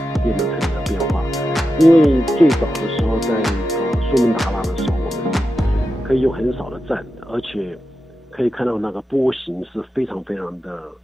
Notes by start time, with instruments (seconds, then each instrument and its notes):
Already playing: string section C#3 G#3 F4, ambient pad C#3 F4 A#4 D#5, synth stab G#3 C#4 F4 G#4
0.15 kick
0.39 synth stab G#3 C#4 F4 A#4, open hi-hat
0.63 finger snap, kick, clap
0.86 finger snap, kick, open hi-hat
1.00 synth stab G#3 C#4 F4 A#4, open hi-hat
1.10 kick
1.33 open hi-hat
1.57 kick, clap
1.81 open hi-hat
2.04 string section A#3, kick
2.28 synth stab G#3 C#4 F4 G#4, open hi-hat
2.52 finger snap, kick, clap
2.75 finger snap, open hi-hat
2.99 kick
3.22 open hi-hat
3.46 kick, clap
3.70 open hi-hat
3.93 kick
4.17 open hi-hat
4.40 finger snap, kick, clap
4.64 kick, open hi-hat
4.78 synth stab G#3 C#4 F4 A#4, open hi-hat
4.88 kick
5.11 open hi-hat
5.25 synth stab G#3 C#4 F4 A#4
5.35 kick, clap
5.59 fm bass G#1, string section B2 G#3 D#4, synth stab G#3 B3 D#4 G#4, ambient pad F#4, kick, impact
5.67 ambient pad B4
5.98 ambient pad D#5